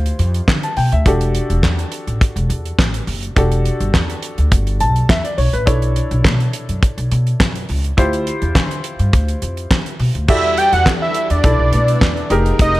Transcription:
Already playing: upright bass D2, grand piano E4 F4 G4 C5
0.06 closed hi-hat
0.19 upright bass F2, closed hi-hat
0.34 closed hi-hat
0.48 upright bass D3, kick, snare, clap
0.63 grand piano A5, closed hi-hat
0.77 upright bass B2, grand piano G5, open hi-hat
0.92 upright bass D2, grand piano E5, closed hi-hat
1.06 upright bass E1, grand piano D4 F#4 G4 A4, kick, closed hi-hat
1.21 closed hi-hat
1.35 closed hi-hat
1.50 upright bass E1, closed hi-hat
1.63 upright bass E2, kick, snare, clap
1.79 closed hi-hat
1.92 closed hi-hat
2.07 upright bass A1, closed hi-hat
2.21 kick, closed hi-hat
2.36 upright bass E1, closed hi-hat
2.50 upright bass E2, closed hi-hat
2.65 closed hi-hat
2.78 upright bass A1, kick, snare, clap
2.94 closed hi-hat
3.07 upright bass F#1, open hi-hat
3.23 closed hi-hat
3.36 upright bass E1, grand piano D4 F#4 G4 A4, kick, closed hi-hat
3.52 closed hi-hat
3.65 closed hi-hat
3.80 upright bass G1, closed hi-hat
3.94 upright bass E2, kick, snare, clap
4.10 closed hi-hat
4.22 closed hi-hat
4.38 upright bass D2, closed hi-hat
4.52 upright bass G1, kick, closed hi-hat
4.67 closed hi-hat
4.80 upright bass B1, grand piano A5, closed hi-hat
4.96 closed hi-hat
5.09 upright bass E2, grand piano E5, kick, snare, clap
5.24 grand piano D5, closed hi-hat
5.38 upright bass B1, grand piano C#5, open hi-hat
5.53 upright bass A1, grand piano B4, closed hi-hat
5.66 upright bass B1, grand piano D4 E4 A4 C#5, kick, closed hi-hat
5.82 closed hi-hat
5.96 closed hi-hat
6.11 upright bass B1, closed hi-hat
6.24 upright bass B2, kick, snare, clap
6.40 closed hi-hat
6.53 closed hi-hat
6.69 upright bass F#2, closed hi-hat
6.83 kick, closed hi-hat
6.98 upright bass B1, closed hi-hat
7.11 upright bass B2, closed hi-hat
7.27 closed hi-hat
7.40 upright bass F#2, kick, snare, clap
7.55 closed hi-hat
7.69 upright bass C#2, open hi-hat
7.84 closed hi-hat
7.97 upright bass D2, grand piano E4 F4 G4 C5, kick, closed hi-hat
8.13 closed hi-hat
8.27 closed hi-hat
8.42 upright bass E2, closed hi-hat
8.55 upright bass D3, kick, snare, clap
8.71 closed hi-hat
8.84 closed hi-hat
8.99 upright bass G2, closed hi-hat
9.13 upright bass D2, kick, closed hi-hat
9.28 closed hi-hat
9.42 upright bass F2, closed hi-hat
9.57 closed hi-hat
9.71 upright bass D3, kick, snare, clap
9.86 closed hi-hat
10.00 upright bass B2, open hi-hat
10.15 upright bass D2, closed hi-hat
10.28 upright bass E2, string machine E3 G3 D4 A4 F#5, grand piano F#4 G4 A4 D5, analog synth lead E5, kick, crash
10.57 analog synth lead G5, closed hi-hat
10.73 upright bass E2, analog synth lead F#5, closed hi-hat
10.86 upright bass E3, kick, snare, clap
11.02 analog synth lead E5
11.14 closed hi-hat
11.24 analog synth lead E5
11.30 upright bass E2, analog synth lead D5, closed hi-hat
11.44 upright bass B1, string machine A3 B3, grand piano D4 E4 A4 D5, kick, closed hi-hat
11.59 upright bass B1
11.73 upright bass B2, closed hi-hat
11.88 closed hi-hat
12.01 upright bass E2, kick, snare, clap
12.17 closed hi-hat
12.30 upright bass F1, string machine F3 D#4 A#4 G5, grand piano D#4 G4 G#4 A#4, closed hi-hat
12.46 closed hi-hat
12.59 upright bass F1, analog synth lead D#5, kick, closed hi-hat
12.75 closed hi-hat

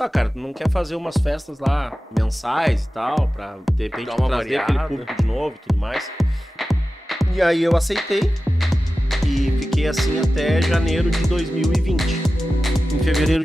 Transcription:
0.15 kick
0.55 clap
0.65 kick
1.05 clap
1.16 kick
1.66 kick
1.91 clap
2.17 kick
2.56 clap
2.67 kick
3.07 clap
3.17 kick
3.68 kick
3.93 clap
4.18 kick
4.58 clap
4.69 kick
5.08 clap
5.19 kick
5.70 kick
5.95 clap
6.20 kick
6.60 clap
6.70 kick
7.10 clap
7.21 kick
7.71 kick
7.96 clap
8.22 808-style bass A1, analog synth pad E3 A3 C4 G4 B4, kick, closed hi-hat
8.36 closed hi-hat
8.47 808-style bass E2
8.62 clap, closed hi-hat
8.72 kick, closed hi-hat
8.87 closed hi-hat
8.97 808-style bass G1
9.12 clap, closed hi-hat
9.22 kick, closed hi-hat
9.37 808-style bass A1, closed hi-hat
9.48 808-style bass A1
9.62 closed hi-hat
9.73 kick, closed hi-hat
9.98 808-style bass A1, clap
10.23 808-style bass A1, kick, closed hi-hat
10.38 closed hi-hat
10.48 808-style bass E2
10.63 clap, closed hi-hat
10.74 kick, closed hi-hat
10.88 closed hi-hat
10.99 808-style bass G1
11.13 clap, closed hi-hat
11.24 kick, closed hi-hat
11.39 closed hi-hat
11.64 808-style bass C2, closed hi-hat
11.75 kick, closed hi-hat
11.89 808-style bass A1
12.00 808-style bass A1, clap
12.25 808-style bass D2, analog synth pad C4 D4 F#4, kick, closed hi-hat
12.40 closed hi-hat
12.50 808-style bass A1
12.65 clap, closed hi-hat
12.76 kick, closed hi-hat
12.90 closed hi-hat
13.01 808-style bass C2
13.15 clap, closed hi-hat
13.26 kick, closed hi-hat

